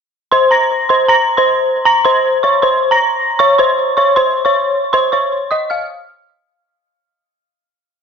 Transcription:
0.32 0.50 C5 medium
0.32 0.49 C6 medium
0.51 0.87 A#5 medium
0.51 0.87 A#6 medium
0.89 1.08 C5 medium
0.89 1.07 C6 medium
1.08 1.36 A#5 medium
1.08 1.36 A#6 medium
1.37 1.83 C5 medium
1.37 1.82 C6 medium
1.85 2.03 A#5 loud
1.85 2.04 A#6 medium
2.05 2.41 C5 medium
2.05 2.41 C6 medium
2.43 2.61 C#5 medium
2.43 2.61 C#6 medium
2.62 2.90 C5 medium
2.62 2.89 C6 medium
2.91 3.36 A#5 medium
2.91 3.37 A#6 medium
3.39 3.58 C#5 medium
3.39 3.57 C#6 loud
3.58 3.95 C5 medium
3.58 3.95 C6 medium
3.97 4.15 C#5 medium
3.97 4.15 C#6 medium
4.16 4.44 C5 medium
4.16 4.43 C6 loud
4.45 4.90 C#5 medium
4.45 4.90 C#6 medium
4.93 5.11 C5 medium
4.93 5.11 C6 loud
5.12 5.49 C#5 medium
5.12 5.48 C#6 medium
5.51 5.69 D#5 medium
5.51 5.69 D#6 medium
5.70 6.43 F5 medium
5.70 6.43 F6 medium

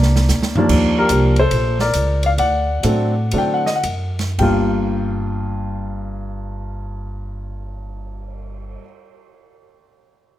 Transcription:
0.00 0.28 C2 medium
0.00 0.54 A#3 medium
0.00 0.54 D4 medium
0.00 snare soft
0.16 snare medium
0.29 0.68 D2 medium
0.29 snare medium
0.29 hi-hat pedal medium
0.42 snare medium
0.55 1.08 D#2 medium
0.55 1.09 F3 medium
0.55 1.09 G3 medium
0.55 1.09 A#3 medium
0.55 1.09 D4 medium
0.55 floor tom medium
0.69 1.09 D#2 medium
0.69 kick medium
0.69 crash medium
0.99 1.37 G4 medium
0.99 1.36 A#4 medium
1.09 1.50 C2 medium
1.09 1.35 F3 medium
1.09 1.36 G3 soft
1.09 1.35 A#3 soft
1.09 1.36 D4 medium
1.09 hi-hat pedal medium
1.09 ride medium
1.36 1.78 A4 medium
1.36 1.78 C5 medium
1.36 ride soft
1.51 1.93 A#1 medium
1.51 ride medium
1.79 2.20 A#4 medium
1.79 2.20 D5 medium
1.79 snare soft
1.94 2.37 C#2 medium
1.94 hi-hat pedal medium
1.94 ride medium
2.23 2.29 D5 medium
2.23 2.31 F5 medium
2.23 ride soft
2.38 2.82 D2 medium
2.38 3.35 D5 medium
2.38 3.36 F#5 medium
2.38 ride medium
2.83 3.31 A2 medium
2.83 3.12 F#3 medium
2.83 3.12 A3 medium
2.83 3.12 C4 medium
2.83 3.12 D4 medium
2.83 hi-hat pedal soft
2.83 ride medium
3.31 3.83 D3 medium
3.31 3.63 F#3 medium
3.31 3.63 A3 medium
3.31 3.63 C4 medium
3.31 3.63 D4 medium
3.31 ride medium
3.38 3.54 G5 medium
3.54 3.68 F#5 medium
3.66 3.75 D#5 medium
3.66 snare soft
3.76 3.84 F#5 medium
3.83 4.37 F#2 medium
3.83 hi-hat pedal soft
3.83 ride medium
4.19 snare soft
4.19 ride soft
4.38 8.75 G1 medium
4.38 8.81 G2 medium
4.38 8.81 G3 medium
4.38 8.82 A#3 medium
4.38 8.76 G5 medium
4.38 kick medium
4.38 crash medium
4.42 8.83 F4 medium
4.76 cymbal swell soft

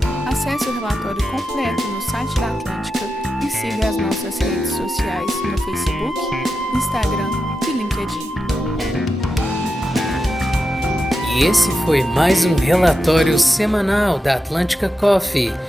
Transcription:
0.02 0.23 G1 medium
0.02 0.09 B3 medium
0.02 0.77 D4 medium
0.02 0.77 F4 medium
0.02 0.78 A4 medium
0.02 0.50 A5 medium
0.02 kick loud
0.02 crash medium
0.08 0.80 C4 medium
0.31 0.52 G1 medium
0.31 kick medium
0.31 closed hi-hat medium
0.49 0.84 D6 loud
0.61 snare loud
0.61 closed hi-hat medium
0.86 0.94 C#6 medium
0.90 1.10 A1 medium
0.90 1.23 D6 loud
0.90 kick medium
0.90 closed hi-hat medium
1.19 1.40 G2 loud
1.19 2.40 C6 loud
1.19 kick medium
1.19 closed hi-hat medium
1.36 snare soft
1.48 2.04 C4 medium
1.48 2.04 D4 medium
1.48 2.04 F4 medium
1.48 2.04 A4 medium
1.48 closed hi-hat medium
1.65 1.74 E2 medium
1.78 snare loud
1.78 closed hi-hat medium
2.07 2.36 G#1 medium
2.07 open hi-hat medium
2.36 2.56 A1 medium
2.36 3.11 B3 medium
2.36 3.11 C4 medium
2.36 3.11 E4 medium
2.36 3.12 G4 medium
2.36 2.66 A5 medium
2.36 kick loud
2.36 closed hi-hat medium
2.65 2.86 A1 medium
2.65 4.38 A5 medium
2.65 closed hi-hat medium
2.94 snare medium
2.94 closed hi-hat medium
3.24 3.44 C2 medium
3.24 closed hi-hat medium
3.40 snare soft
3.53 3.74 A2 medium
3.53 closed hi-hat medium
3.69 snare soft
3.82 4.38 B3 medium
3.82 4.38 C4 medium
3.82 4.38 E4 medium
3.82 4.38 G4 medium
3.82 kick medium
3.82 closed hi-hat medium
3.99 4.08 F2 medium
4.11 snare loud
4.11 closed hi-hat medium
4.40 4.81 D#2 medium
4.40 5.35 C4 medium
4.40 5.35 C#4 medium
4.40 5.35 F4 medium
4.40 5.35 G4 loud
4.40 kick loud
4.40 open hi-hat medium
4.70 5.18 A#5 loud
4.70 closed hi-hat medium
4.99 5.19 D#2 medium
4.99 kick medium
4.99 closed hi-hat medium
5.16 5.58 C#6 loud
5.28 snare loud
5.28 closed hi-hat medium
5.44 5.53 D#2 medium
5.57 8.76 C6 loud
5.57 kick medium
5.57 closed hi-hat medium
5.73 5.82 F2 medium
5.86 6.07 D#3 loud
5.86 kick loud
5.86 closed hi-hat medium
6.15 6.71 C4 medium
6.15 6.71 C#4 medium
6.15 6.72 F4 medium
6.15 6.23 F#4 medium
6.15 closed hi-hat medium
6.23 6.75 G4 medium
6.32 6.41 C3 loud
6.45 snare loud
6.45 closed hi-hat medium
6.74 6.94 G1 medium
6.74 open hi-hat medium
7.03 7.24 G#1 loud
7.03 7.78 A#3 medium
7.03 7.79 C4 medium
7.03 7.79 D#4 medium
7.03 7.79 G4 loud
7.03 kick loud
7.03 closed hi-hat medium
7.32 7.53 G#1 loud
7.32 closed hi-hat medium
7.61 snare medium
7.61 closed hi-hat medium
7.91 8.11 A#1 medium
7.91 kick medium
7.91 closed hi-hat medium
8.07 snare soft
8.20 closed hi-hat medium
8.36 8.45 C2 medium
8.48 8.60 G#1 medium
8.48 8.77 A#3 medium
8.48 8.77 C4 medium
8.48 8.78 D#4 medium
8.48 8.79 G4 medium
8.48 kick medium
8.48 closed hi-hat medium
8.65 8.75 G#1 medium
8.78 8.90 G#2 loud
8.78 9.26 A#3 medium
8.78 9.26 C4 medium
8.78 9.26 D#4 medium
8.78 9.27 F#4 medium
8.78 snare medium
8.94 9.04 F2 medium
8.94 high tom medium
9.07 mid tom medium
9.23 9.33 E1 medium
9.23 floor tom medium
9.37 9.68 F1 loud
9.37 9.74 A3 medium
9.37 9.75 C4 medium
9.37 9.75 E4 medium
9.37 9.75 G4 medium
9.37 9.92 A5 medium
9.37 kick loud
9.37 crash loud
9.66 closed hi-hat medium
9.82 9.91 F1 medium
9.82 closed hi-hat soft
9.94 10.16 F2 loud
9.94 10.50 A3 medium
9.94 10.51 C4 medium
9.94 10.51 E4 medium
9.94 10.51 G4 medium
9.94 10.28 A5 medium
9.94 snare loud
10.11 closed hi-hat soft
10.24 11.15 G5 loud
10.24 kick medium
10.24 closed hi-hat medium
10.40 10.50 C2 medium
10.40 snare soft
10.40 closed hi-hat medium
10.53 10.74 F1 medium
10.53 kick medium
10.53 closed hi-hat medium
10.82 11.03 G1 medium
10.82 11.38 A3 medium
10.82 11.38 C4 medium
10.82 11.38 E4 medium
10.82 10.90 F#4 medium
10.82 closed hi-hat medium
10.90 11.42 G4 medium
10.98 closed hi-hat medium
11.12 11.42 B5 loud
11.12 snare loud
11.41 11.93 A#1 loud
11.41 12.12 A3 medium
11.41 12.12 C4 medium
11.41 12.12 D4 medium
11.41 12.12 F4 medium
11.41 11.75 C6 medium
11.41 kick loud
11.41 closed hi-hat medium
11.57 closed hi-hat medium
11.70 12.59 A#5 loud
11.70 closed hi-hat medium
11.86 closed hi-hat soft
12.00 closed hi-hat medium
12.16 12.25 A#1 loud
12.16 closed hi-hat soft
12.29 12.49 A#2 loud
12.29 12.84 A3 medium
12.29 12.85 C4 medium
12.29 12.85 D4 medium
12.29 12.85 E4 medium
12.29 snare loud
12.58 kick medium
12.58 closed hi-hat medium
12.73 12.83 A#2 medium
12.73 closed hi-hat medium
12.87 13.07 F2 medium
12.87 kick medium
12.87 closed hi-hat medium
13.04 snare soft
13.16 13.36 A#1 medium
13.16 13.42 A3 medium
13.16 13.42 C4 medium
13.16 13.42 D4 medium
13.16 13.42 F4 medium
13.16 closed hi-hat medium
13.32 closed hi-hat medium

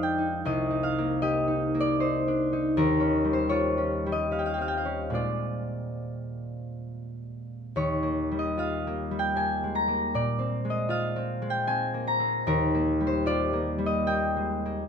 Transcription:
0.00 0.46 F2 soft
0.00 0.69 G3 soft
0.00 0.46 G#3 soft
0.00 0.36 D4 soft
0.00 0.17 D#4 soft
0.00 1.21 G4 soft
0.00 1.85 A#4 medium
0.00 1.99 C5 soft
0.00 0.44 D#5 medium
0.00 0.47 F5 medium
0.00 3.93 G5 medium
0.18 0.69 D#4 soft
0.45 2.80 C2 medium
0.45 1.21 D#5 medium
0.70 1.46 D#4 soft
0.83 1.49 F5 medium
0.98 1.73 A#3 soft
1.22 5.12 G4 soft
1.22 4.11 D#5 medium
1.48 1.99 D#4 soft
1.75 5.65 A#3 soft
1.80 2.13 D5 medium
2.00 2.52 D#4 soft
2.00 2.79 C5 medium
2.28 2.69 D4 soft
2.53 5.21 D#4 soft
2.77 5.20 D#2 medium
2.77 6.67 A#4 medium
3.00 3.76 C#4 soft
3.24 4.05 G3 soft
3.33 3.66 C5 medium
3.49 5.12 F4 medium
3.49 5.18 C#5 medium
3.77 4.30 C#4 soft
4.06 5.20 G3 soft
4.12 5.19 D#5 medium
4.31 4.84 C#4 soft
4.31 4.45 F5 medium
4.39 4.53 G5 medium
4.46 4.60 F5 medium
4.54 4.67 G5 medium
4.58 5.06 C4 soft
4.58 4.76 F5 medium
4.68 4.84 G5 medium
4.77 8.57 F5 medium
4.85 5.18 C#4 soft
5.10 7.76 A#2 soft
5.10 7.77 G#3 soft
5.10 7.78 C4 soft
5.10 8.56 F4 soft
5.15 7.79 D5 medium
7.76 10.21 D#2 soft
7.76 10.21 C#5 medium
8.03 8.86 A#3 soft
8.32 9.10 G3 soft
8.39 10.20 D#5 medium
8.58 10.88 F4 soft
8.58 10.89 F5 medium
8.87 9.35 A#3 soft
9.11 10.20 G3 soft
9.19 10.20 G5 medium
9.36 9.87 A#3 soft
9.36 10.04 G#5 medium
9.63 10.09 G#3 soft
9.75 12.06 A#5 medium
9.88 11.93 A#3 soft
10.14 12.51 A#2 soft
10.14 12.51 D5 medium
10.39 11.15 C4 soft
10.65 11.41 G#3 soft
10.70 11.05 D#5 medium
10.89 13.25 F4 soft
10.89 14.80 F5 medium
11.16 11.67 C4 soft
11.42 12.51 G#3 soft
11.50 11.84 G5 medium
11.67 12.18 C4 soft
11.67 12.51 G#5 medium
11.94 12.40 A#3 soft
12.07 14.88 A#5 medium
12.20 12.51 C4 soft
12.47 14.88 D#2 medium
12.47 14.88 A#4 medium
12.74 13.52 A#3 soft
13.00 13.77 G3 soft
13.07 13.40 C5 medium
13.26 14.88 F4 soft
13.26 14.32 D5 medium
13.53 14.06 A#3 soft
13.78 14.88 G3 soft
13.86 14.88 D#5 medium
14.07 14.64 A#3 soft
14.07 14.88 G5 medium
14.36 14.88 G#3 soft
14.65 14.88 A#3 soft

